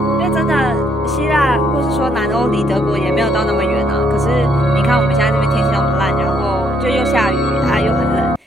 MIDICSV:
0, 0, Header, 1, 5, 480
1, 0, Start_track
1, 0, Key_signature, 4, "minor"
1, 0, Tempo, 500000
1, 8024, End_track
2, 0, Start_track
2, 0, Title_t, "Synth texture"
2, 0, Program_c, 0, 99
2, 0, Note_on_c, 0, 73, 82
2, 8024, Note_off_c, 0, 73, 0
2, 8024, End_track
3, 0, Start_track
3, 0, Title_t, "Ambient pad"
3, 0, Program_c, 1, 92
3, 0, Note_on_c, 1, 49, 70
3, 0, Note_on_c, 1, 59, 75
3, 0, Note_on_c, 1, 64, 73
3, 0, Note_on_c, 1, 68, 88
3, 8024, Note_off_c, 1, 49, 0
3, 8024, Note_off_c, 1, 59, 0
3, 8024, Note_off_c, 1, 64, 0
3, 8024, Note_off_c, 1, 68, 0
3, 8024, End_track
4, 0, Start_track
4, 0, Title_t, "Grand piano"
4, 0, Program_c, 2, 0
4, 0, Control_c, 2, 64, 127
4, 0, Note_on_c, 2, 64, 76
4, 2830, Note_off_c, 2, 64, 0
4, 7318, Note_on_c, 2, 40, 68
4, 8024, Note_off_c, 2, 40, 0
4, 8024, End_track
5, 0, Start_track
5, 0, Title_t, "Synth drone"
5, 0, Program_c, 3, 95
5, 0, Note_on_c, 3, 37, 77
5, 0, Note_on_c, 3, 44, 69
5, 8024, Note_off_c, 3, 37, 0
5, 8024, Note_off_c, 3, 44, 0
5, 8024, End_track
0, 0, End_of_file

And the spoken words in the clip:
因为真的希腊或是说南欧离德国也没有到那么远啊。可是你看我们现在这边天气那么烂，然后就又下雨啊，又很冷。